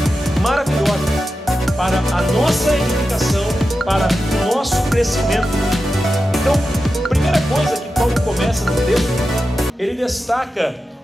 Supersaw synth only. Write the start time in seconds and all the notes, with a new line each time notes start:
0.06 A3 D4
0.26 A3 D4 F#4 C#5 D5
0.66 A3 D4 F#4 C#5 D5
1.07 A3 D4 F#4 C#5 D5
1.48 A3 D4 F#4 B4 C#5
1.88 A3 D4 F#4 B4 D5
2.29 A3 D4 F#4 B4 D5
2.60 A3 D4 F#4 B4 C#5
2.69 A3 D4 F#4 B4 C#5
2.80 A3 D4 F#4 B4 D5
2.89 A3 D4 F#4 B4 C#5
3.20 A3 D4 F#4 B4 C#5
3.50 G3 D4 E4 A4 D5
3.91 G3 D4 E4 A4 F#5
4.31 G3 D4 E4 A4 D5
4.72 G3 D4 F#4 B4 D5
5.12 G3 D4 F#4 B4 E5
5.53 G3 D4 F#4 B4 E5
5.84 G3 D4 F#4 B4 D5
5.93 G3 D4 F#4 B4 E5
6.04 G3 D4 F#4 B4 F#5
6.34 A3 D4 F#4 C#5 D5
6.54 A3 D4 F#4 C#5 D5
6.75 A3 D4 F#4 C#5 D5
7.15 A3 D4 F#4 C#5 D5
7.56 A3 D4 F#4 C#5 D5
7.96 A3 D4 F#4 B4 C#5
8.37 A3 D4 F#4 B4 D5
8.77 A3 D4 F#4 B4 D5
9.08 A3 D4 F#4 B4 C#5
9.18 A3 D4 F#4 B4 D5
9.28 A3 D4 F#4 B4 E5
9.58 A3 D4 F#4 B4 C#5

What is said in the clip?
maravilhosas para a nossa edificação, para o nosso crescimento. Então, primeira coisa que Paulo começa no texto, ele destaca